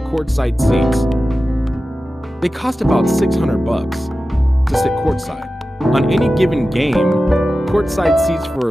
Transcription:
Already playing: upright bass B1, grand piano D3 E3 A3 B3
0.28 upright bass A#1
0.59 grand piano C3 E4
0.63 upright bass A1, grand piano G3
0.70 grand piano B3
1.73 upright bass D#2
2.84 upright bass D2, grand piano C3 E3 F#3
2.88 grand piano A3
4.32 upright bass C2
4.70 upright bass A1
4.74 grand piano B4 G5
5.07 upright bass G1
5.80 grand piano D3 E3 A3
5.85 grand piano B2
6.21 grand piano B4
6.92 grand piano F#3 D4 C5, muted upright bass stroke
7.27 upright bass D2, grand piano B4
7.32 grand piano D5
8.05 grand piano E5

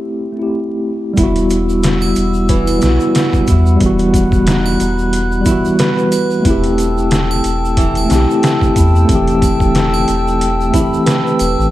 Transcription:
Already playing: tine electric piano A3 C4 E4 G4
0.32 tine electric piano A3 C4
0.39 tine electric piano E4 G4
1.14 tine electric piano G3 B3, kick, shaker
1.18 sub bass E1, analog synth pad G3 F#5 B5 E6, nylon-string guitar E4, tine electric piano E4, closed hi-hat
1.23 tine electric piano F#4
1.36 closed hi-hat, shaker
1.50 closed hi-hat, shaker
1.69 shaker
1.83 snare, closed hi-hat, shaker
2.01 triangle, shaker
2.15 sub bass E1, closed hi-hat, shaker
2.34 shaker
2.49 nylon-string guitar E3, kick, closed hi-hat, shaker
2.67 closed hi-hat, triangle, shaker
2.78 tine electric piano G3 B3, closed hi-hat, shaker
2.83 sub bass B1, tine electric piano E4, snare
2.88 tine electric piano F#4
3.00 shaker
3.15 snare, closed hi-hat, shaker
3.33 kick, shaker
3.47 sub bass E2, nylon-string guitar E4, kick, closed hi-hat, shaker
3.66 shaker
3.76 tine electric piano G3 B3
3.80 sub bass E1, tine electric piano E3, analog synth pad F#6, kick, closed hi-hat, shaker
3.86 tine electric piano F#4
3.99 closed hi-hat, shaker
4.14 kick, closed hi-hat, shaker
4.32 kick, shaker
4.47 nylon-string guitar D#4, snare, closed hi-hat, shaker
4.66 triangle, shaker
4.80 sub bass E1, nylon-string guitar D#4, closed hi-hat, shaker
4.98 shaker
5.13 closed hi-hat, shaker
5.32 shaker
5.41 tine electric piano G3 B3
5.46 tine electric piano E3, nylon-string guitar E4, kick, closed hi-hat, shaker
5.51 tine electric piano F#4
5.65 shaker
5.79 nylon-string guitar B4, snare, closed hi-hat, shaker
5.98 shaker
6.12 closed hi-hat, triangle, shaker
6.30 shaker
6.40 tine electric piano A3 C4, analog synth pad A4 G5 A5 E6
6.45 sub bass E1, nylon-string guitar E4, tine electric piano E4, kick, closed hi-hat, shaker
6.50 tine electric piano G4
6.64 closed hi-hat, shaker
6.78 closed hi-hat, shaker
6.98 shaker
7.11 snare, closed hi-hat, shaker
7.31 triangle, shaker
7.44 sub bass E1, closed hi-hat, shaker
7.65 shaker
7.77 nylon-string guitar E3, kick, closed hi-hat, shaker
7.95 closed hi-hat, triangle, shaker
8.05 tine electric piano A3 C4
8.10 sub bass B1, tine electric piano E4, snare, closed hi-hat, shaker
8.15 tine electric piano G4
8.31 shaker
8.43 snare, closed hi-hat, shaker
8.61 kick, shaker
8.76 sub bass E2, nylon-string guitar E4, kick, closed hi-hat, shaker
8.96 shaker
9.05 tine electric piano A3 C4
9.09 sub bass E1, tine electric piano E3, kick, closed hi-hat, shaker
9.15 tine electric piano G4
9.27 closed hi-hat, shaker
9.42 kick, closed hi-hat, triangle, shaker
9.60 kick, shaker
9.75 nylon-string guitar D#4, snare, closed hi-hat, shaker
9.94 triangle, shaker
10.08 sub bass E1, nylon-string guitar D#4, closed hi-hat, shaker
10.28 shaker
10.41 closed hi-hat, shaker
10.61 shaker
10.70 tine electric piano A3 C4, nylon-string guitar E4, kick, closed hi-hat
10.75 tine electric piano E3, shaker
10.80 tine electric piano G4
10.94 shaker
11.06 nylon-string guitar B4, snare, closed hi-hat, shaker
11.27 shaker
11.39 sub bass E1, closed hi-hat, triangle, shaker
11.59 sub bass A1, shaker
11.69 tine electric piano G3

